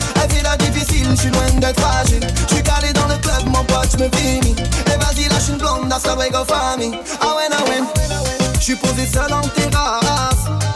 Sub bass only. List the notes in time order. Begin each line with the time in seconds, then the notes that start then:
0.40 B1
0.87 B1
1.34 B1
1.81 B1
2.29 B1
2.76 B1
3.23 B1
3.70 B1
4.18 B1
4.65 B1
5.12 B1
5.59 B1
6.07 B1
6.54 B1
7.01 B1
7.48 B1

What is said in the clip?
Elle fait la difficile J'suis loin d'être fragile. J'suis calé dans le club Mon pote j'me finis. Et vas-y lâche une blonde Hasta luego famille. Ah ouais ah ouais J'suis posé seul en terrasse.